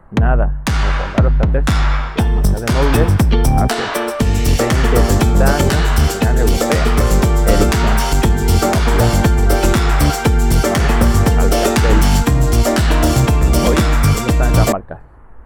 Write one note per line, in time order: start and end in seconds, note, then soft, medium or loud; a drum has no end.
0.17 kick loud
0.67 kick loud
0.67 clap loud
1.18 kick loud
1.43 kick medium
1.68 kick loud
1.68 clap loud
2.18 2.38 A#3 loud
2.18 2.38 F4 medium
2.18 2.38 A4 loud
2.18 kick loud
2.18 shaker soft
2.44 2.53 G1 loud
2.44 shaker medium
2.57 muted clean electric guitar stroke soft
2.57 shaker soft
2.69 kick loud
2.69 clap loud
2.69 shaker soft
2.82 muted clean electric guitar stroke soft
2.82 shaker soft
2.94 3.03 A#1 medium
2.94 3.07 A#3 medium
2.94 3.08 F4 medium
2.94 3.08 A4 medium
2.94 shaker medium
3.08 3.16 G1 medium
3.08 shaker soft
3.19 muted clean electric guitar stroke soft
3.19 kick loud
3.19 shaker medium
3.32 3.45 A#3 loud
3.32 3.45 F4 medium
3.32 3.45 A4 loud
3.45 3.60 D1 loud
3.45 3.68 G5 medium
3.45 shaker medium
3.58 3.66 C2 medium
3.58 muted clean electric guitar stroke soft
3.58 shaker soft
3.69 3.83 A#3 medium
3.69 3.83 F4 medium
3.69 3.83 A4 medium
3.69 3.93 F5 medium
3.69 clap loud
3.69 shaker medium
3.95 4.08 A#3 medium
3.95 4.08 F4 medium
3.95 4.09 A4 medium
3.95 4.19 D5 medium
3.95 shaker medium
4.08 shaker soft
4.20 4.38 G1 loud
4.20 4.52 A#3 loud
4.20 14.72 A#3 medium
4.20 4.52 F4 medium
4.20 12.23 G4 medium
4.20 4.52 A4 loud
4.20 12.23 F5 medium
4.20 12.23 G5 medium
4.20 kick loud
4.20 closed hi-hat medium
4.20 crash loud
4.20 shaker soft
4.20 shaker medium
4.35 shaker soft
4.45 4.55 F1 loud
4.45 open hi-hat loud
4.45 shaker medium
4.58 4.68 A#3 medium
4.58 4.68 F4 medium
4.58 4.68 G4 medium
4.58 4.69 A4 medium
4.58 4.69 D5 loud
4.58 closed hi-hat medium
4.58 shaker medium
4.58 shaker soft
4.71 kick loud
4.71 clap loud
4.71 closed hi-hat medium
4.71 shaker soft
4.71 shaker medium
4.84 5.03 A#3 medium
4.84 5.03 F4 medium
4.84 5.03 A4 medium
4.84 shaker soft
4.96 5.05 A#1 medium
4.96 5.44 A#3 medium
4.96 5.44 F4 medium
4.96 5.44 G4 medium
4.96 5.44 A4 medium
4.96 5.44 D5 medium
4.96 open hi-hat medium
4.96 shaker medium
5.09 5.17 G1 medium
5.09 closed hi-hat medium
5.09 shaker soft
5.09 shaker medium
5.21 5.40 A#3 medium
5.21 5.41 F4 medium
5.21 5.41 A4 loud
5.21 kick loud
5.21 closed hi-hat medium
5.21 shaker medium
5.35 5.51 G1 loud
5.35 shaker soft
5.46 5.57 A#3 medium
5.46 5.57 F4 medium
5.46 5.57 G4 medium
5.46 5.57 A4 medium
5.46 5.57 D5 medium
5.46 open hi-hat loud
5.46 shaker medium
5.59 5.68 F1 medium
5.59 5.85 A#3 medium
5.59 5.69 A#3 medium
5.59 5.69 F4 medium
5.59 5.85 F4 medium
5.59 5.69 G4 medium
5.59 5.85 A4 medium
5.59 5.69 A4 medium
5.59 5.69 D5 medium
5.59 closed hi-hat medium
5.59 shaker soft
5.59 shaker medium
5.71 kick loud
5.71 clap loud
5.71 closed hi-hat medium
5.71 shaker soft
5.71 shaker medium
5.85 shaker soft
5.96 6.06 D2 medium
5.96 open hi-hat loud
5.96 shaker medium
6.10 muted clean electric guitar stroke soft
6.10 closed hi-hat medium
6.10 shaker medium
6.10 shaker soft
6.22 6.54 A#3 loud
6.22 6.54 F4 medium
6.22 6.54 A4 loud
6.22 kick loud
6.22 closed hi-hat medium
6.22 shaker medium
6.37 shaker soft
6.47 6.56 F1 medium
6.47 open hi-hat loud
6.47 shaker medium
6.60 6.70 A#3 medium
6.60 6.70 F4 medium
6.60 6.70 G4 medium
6.60 6.70 A4 medium
6.60 6.70 D5 loud
6.60 closed hi-hat medium
6.60 shaker medium
6.60 shaker soft
6.72 kick loud
6.72 clap loud
6.72 closed hi-hat medium
6.72 shaker soft
6.72 shaker medium
6.85 7.04 A#3 medium
6.85 7.04 F4 medium
6.85 7.05 A4 medium
6.85 shaker soft
6.97 7.07 A#1 medium
6.97 7.45 A#3 medium
6.97 7.45 F4 medium
6.97 7.45 G4 medium
6.97 7.46 A4 medium
6.97 7.21 C5 medium
6.97 7.46 D5 medium
6.97 kick medium
6.97 open hi-hat loud
6.97 shaker medium
7.10 7.19 G1 medium
7.10 closed hi-hat medium
7.10 shaker soft
7.10 shaker medium
7.22 7.42 A#3 medium
7.22 7.42 F4 medium
7.22 7.42 A4 medium
7.22 7.46 D5 medium
7.22 kick loud
7.22 closed hi-hat medium
7.22 shaker medium
7.36 shaker soft
7.47 7.63 D1 medium
7.47 7.58 A#3 medium
7.47 7.58 F4 medium
7.47 7.58 G4 medium
7.47 7.58 A4 medium
7.47 7.58 D5 medium
7.47 7.72 F5 medium
7.47 open hi-hat loud
7.47 shaker medium
7.61 7.70 C2 loud
7.61 7.70 A#3 medium
7.61 7.86 A#3 medium
7.61 7.70 F4 medium
7.61 7.87 F4 medium
7.61 7.70 G4 medium
7.61 7.71 A4 medium
7.61 7.87 A4 loud
7.61 7.71 D5 medium
7.61 closed hi-hat medium
7.61 shaker soft
7.61 shaker medium
7.73 8.20 A#5 medium
7.73 kick loud
7.73 clap loud
7.73 closed hi-hat medium
7.73 shaker medium
7.87 shaker soft
7.98 open hi-hat loud
7.98 shaker medium
8.11 8.20 G1 medium
8.11 muted clean electric guitar stroke soft
8.11 closed hi-hat medium
8.11 shaker soft
8.11 shaker medium
8.23 8.41 G1 loud
8.23 8.55 A#3 loud
8.23 8.56 F4 medium
8.23 8.56 A4 loud
8.23 kick loud
8.23 closed hi-hat medium
8.23 shaker medium
8.37 shaker soft
8.48 8.58 F1 loud
8.48 open hi-hat loud
8.48 shaker medium
8.62 8.71 A#3 medium
8.62 8.71 F4 medium
8.62 8.71 G4 medium
8.62 8.72 A4 medium
8.62 8.72 D5 loud
8.62 closed hi-hat medium
8.62 shaker soft
8.62 shaker medium
8.74 kick loud
8.74 clap loud
8.74 closed hi-hat medium
8.74 shaker medium
8.87 9.06 A#3 medium
8.87 9.06 F4 medium
8.87 9.06 A#4 medium
8.87 shaker soft
8.99 9.08 A#1 medium
8.99 9.47 A#3 medium
8.99 9.47 F4 medium
8.99 9.47 G4 medium
8.99 9.47 D5 medium
8.99 9.47 A5 medium
8.99 open hi-hat loud
8.99 shaker medium
9.12 9.21 G1 medium
9.12 closed hi-hat medium
9.12 shaker soft
9.12 shaker medium
9.24 9.44 A#3 medium
9.24 9.44 F4 medium
9.24 9.44 A4 medium
9.24 kick loud
9.24 closed hi-hat medium
9.24 shaker medium
9.24 shaker soft
9.37 9.54 G1 medium
9.37 shaker soft
9.49 9.60 A#3 medium
9.49 9.60 F4 medium
9.49 9.60 G4 medium
9.49 9.60 A4 medium
9.49 9.60 D5 medium
9.49 open hi-hat medium
9.49 shaker medium
9.62 9.71 F1 medium
9.62 9.72 A#3 medium
9.62 9.88 A#3 medium
9.62 9.72 F4 medium
9.62 9.88 F4 medium
9.62 9.72 G4 medium
9.62 9.72 A4 medium
9.62 9.89 A4 medium
9.62 9.72 D5 medium
9.62 closed hi-hat medium
9.62 shaker soft
9.62 shaker medium
9.75 kick loud
9.75 clap loud
9.75 closed hi-hat medium
9.75 shaker medium
9.89 shaker soft
10.00 10.09 D2 medium
10.00 open hi-hat loud
10.00 shaker loud
10.13 muted clean electric guitar stroke soft
10.13 closed hi-hat medium
10.13 shaker medium
10.13 shaker soft
10.25 10.57 A#3 loud
10.25 10.57 F4 medium
10.25 10.58 A4 loud
10.25 kick loud
10.25 closed hi-hat medium
10.25 shaker medium
10.39 shaker soft
10.50 10.60 F1 medium
10.50 open hi-hat loud
10.50 shaker medium
10.63 10.73 A#3 medium
10.63 10.73 F4 medium
10.63 10.73 G4 medium
10.63 10.73 A4 medium
10.63 10.73 D5 loud
10.63 closed hi-hat medium
10.63 shaker soft
10.63 shaker medium
10.76 kick loud
10.76 clap loud
10.76 closed hi-hat medium
10.76 shaker soft
10.76 shaker medium
10.89 11.08 A#3 medium
10.89 11.08 F4 medium
10.89 11.08 A4 medium
10.89 shaker soft
11.00 11.10 A#1 medium
11.00 11.48 A#3 medium
11.00 11.48 F4 medium
11.00 11.48 G4 medium
11.00 11.49 A4 medium
11.00 11.49 D5 medium
11.00 11.25 D5 medium
11.00 kick medium
11.00 open hi-hat loud
11.00 shaker medium
11.14 11.22 G1 medium
11.14 closed hi-hat medium
11.14 shaker medium
11.14 shaker soft
11.26 11.46 A#3 medium
11.26 11.46 F4 medium
11.26 11.46 A4 medium
11.26 11.73 F5 medium
11.26 kick loud
11.26 closed hi-hat medium
11.26 shaker medium
11.40 shaker soft
11.51 11.61 A#3 medium
11.51 11.62 F4 medium
11.51 11.62 G4 medium
11.51 11.62 A4 medium
11.51 11.62 D5 medium
11.51 open hi-hat loud
11.51 shaker medium
11.64 11.74 A#3 medium
11.64 11.90 A#3 medium
11.64 11.74 F4 medium
11.64 11.90 F4 medium
11.64 11.74 G4 medium
11.64 11.74 A4 medium
11.64 11.90 A4 medium
11.64 11.74 D5 medium
11.64 closed hi-hat medium
11.64 shaker soft
11.64 shaker medium
11.77 12.24 A5 medium
11.77 kick loud
11.77 clap loud
11.77 closed hi-hat medium
11.77 shaker medium
11.90 12.21 G1 medium
11.90 shaker soft
12.01 open hi-hat loud
12.01 shaker medium
12.15 muted clean electric guitar stroke soft
12.15 closed hi-hat medium
12.15 shaker medium
12.15 shaker soft
12.27 12.45 C2 loud
12.27 12.59 D4 loud
12.27 12.59 D#4 medium
12.27 12.59 F4 medium
12.27 12.59 A#4 loud
12.27 14.72 F5 medium
12.27 14.72 D6 medium
12.27 kick loud
12.27 closed hi-hat medium
12.27 shaker medium
12.41 shaker soft
12.52 12.61 A#1 loud
12.52 open hi-hat medium
12.52 shaker medium
12.64 12.75 A#3 loud
12.64 12.75 D#4 medium
12.64 12.75 F4 medium
12.64 12.75 G4 medium
12.64 12.75 D5 loud
12.64 closed hi-hat medium
12.64 shaker medium
12.66 shaker soft
12.77 kick loud
12.77 clap loud
12.77 closed hi-hat medium
12.77 shaker medium
12.90 13.09 D4 medium
12.90 13.09 D#4 medium
12.90 13.10 F4 medium
12.90 13.10 A#4 medium
12.90 shaker soft
13.02 13.12 D#2 medium
13.02 13.50 D#3 medium
13.02 13.50 A#3 medium
13.02 13.50 F4 medium
13.02 13.51 G4 medium
13.02 13.51 D5 medium
13.02 open hi-hat loud
13.02 shaker medium
13.16 13.24 C2 medium
13.16 closed hi-hat medium
13.16 shaker medium
13.16 shaker soft
13.28 13.47 D4 medium
13.28 13.47 D#4 medium
13.28 13.47 F4 medium
13.28 13.47 A4 loud
13.28 kick loud
13.28 closed hi-hat medium
13.28 shaker medium
13.41 13.58 C2 loud
13.41 shaker soft
13.53 13.63 A#3 medium
13.53 13.63 D#4 medium
13.53 13.63 F4 medium
13.53 13.63 G4 medium
13.53 13.64 D5 medium
13.53 open hi-hat loud
13.53 shaker medium
13.66 13.74 A#1 loud
13.66 13.75 A#3 medium
13.66 13.91 D4 medium
13.66 13.76 D#4 medium
13.66 13.92 D#4 medium
13.66 13.76 F4 medium
13.66 13.92 F4 medium
13.66 13.76 G4 medium
13.66 13.92 A#4 medium
13.66 13.76 D5 medium
13.66 closed hi-hat medium
13.66 shaker soft
13.66 shaker medium
13.78 kick loud
13.78 clap loud
13.78 closed hi-hat medium
13.78 shaker medium
13.92 shaker soft
14.03 14.12 G1 medium
14.03 open hi-hat loud
14.03 shaker medium
14.17 muted clean electric guitar stroke soft
14.17 closed hi-hat medium
14.17 shaker medium
14.17 shaker soft
14.29 14.61 D4 loud
14.29 14.61 D#4 medium
14.29 14.61 F4 medium
14.29 14.61 A#4 loud
14.29 kick loud
14.29 closed hi-hat medium
14.29 shaker medium
14.43 shaker medium
14.54 14.63 A#1 loud
14.54 open hi-hat loud
14.54 shaker medium
14.66 14.72 A#3 medium
14.66 14.72 D#4 medium
14.66 14.72 F4 medium
14.66 14.72 G4 medium
14.66 14.72 D5 loud
14.66 closed hi-hat medium
14.66 shaker medium
14.66 shaker soft